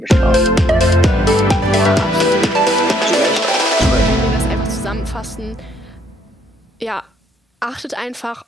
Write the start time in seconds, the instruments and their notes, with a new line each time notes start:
0.10 detuned saw bass F1, analog synth pad C3 F3 A3 F4, steel-string acoustic guitar A3 C4 F4 C5, supersaw synth F4 A4 C5, digital synth lead C5, kick, snare, closed hi-hat, riser
0.34 detuned saw bass F1, supersaw synth F4 A4 C5, digital synth lead C5, open hi-hat
0.46 closed hi-hat
0.57 kick, snare, closed hi-hat
0.69 detuned saw bass F2, supersaw synth F4 A4 D5, digital synth lead D5, synth pluck E5, closed hi-hat
0.81 detuned saw bass F2, supersaw synth F4 A4 C5, digital synth lead C5, open hi-hat
0.92 closed hi-hat
1.03 detuned saw bass G1, steel-string acoustic guitar G2 G3 B3 D4 B4, analog synth pad D3 G3 G4 B4, digital synth lead B4, kick, snare, closed hi-hat
1.27 detuned saw bass G1, supersaw synth D4 G4 A4, digital synth lead A4, open hi-hat
1.39 closed hi-hat
1.50 synth pluck G5, kick, snare, closed hi-hat
1.62 detuned saw bass G2, supersaw synth D4 G4 D5, digital synth lead D5
1.74 synth pluck E5, open hi-hat
1.85 detuned saw bass G2, supersaw synth D4 G4 B4, digital synth lead B4, synth pluck E5, closed hi-hat
1.96 detuned saw bass E1, analog synth pad E3 G3, steel-string acoustic guitar G3 B3 E4 B4, supersaw synth E4 G4 B4, digital synth lead B4, kick, snare, closed hi-hat
2.20 detuned saw bass E1, supersaw synth E4 G4 B4, digital synth lead B4, snare, open hi-hat
2.32 closed hi-hat
2.43 kick, snare, closed hi-hat
2.55 detuned saw bass E1, supersaw synth E4 G4 D5, digital synth lead D5, synth pluck A5, closed hi-hat
2.67 detuned saw bass E2, supersaw synth E4 G4 B4, digital synth lead B4, snare, open hi-hat
2.78 closed hi-hat
2.89 detuned saw bass A1, steel-string acoustic guitar A2 A3 C4 E4 B4, analog synth pad C3 A3 E4, supersaw synth C4 E4 A4 E5, digital synth lead E5, kick, snare, closed hi-hat
3.02 snare
3.13 detuned saw bass A1, supersaw synth C4 E4 A4 B4 D5, digital synth lead D5, snare, open hi-hat
3.25 snare, closed hi-hat
3.36 kick, snare, closed hi-hat
3.42 snare
3.48 detuned saw bass A1, supersaw synth C4 E4 A4 B4 G5, digital synth lead G5, snare
3.54 snare
3.60 snare, open hi-hat
3.65 snare
3.71 detuned saw bass A1, supersaw synth C4 E4 A4 B4 E5, digital synth lead E5, snare, closed hi-hat
3.77 snare
3.81 detuned saw bass A1, analog synth pad C3 A3 B3 E4, steel-string acoustic guitar A3 C4 E4 B4, supersaw synth C4 E4 B4 E5, digital synth lead E5, kick, snare, clap, impact